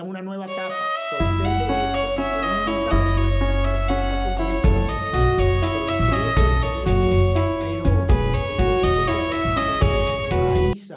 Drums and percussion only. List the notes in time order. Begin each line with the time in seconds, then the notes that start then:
4.64 kick, closed hi-hat
4.89 closed hi-hat
5.14 closed hi-hat
5.38 closed hi-hat
5.62 closed hi-hat
5.87 closed hi-hat
6.12 closed hi-hat
6.37 kick, closed hi-hat
6.61 closed hi-hat
6.86 closed hi-hat
7.11 closed hi-hat
7.36 closed hi-hat
7.60 closed hi-hat
7.85 closed hi-hat
8.09 kick, closed hi-hat
8.34 closed hi-hat
8.59 closed hi-hat
8.84 closed hi-hat
9.09 closed hi-hat
9.33 closed hi-hat
9.57 closed hi-hat
9.82 kick, closed hi-hat
10.07 closed hi-hat
10.31 closed hi-hat
10.55 closed hi-hat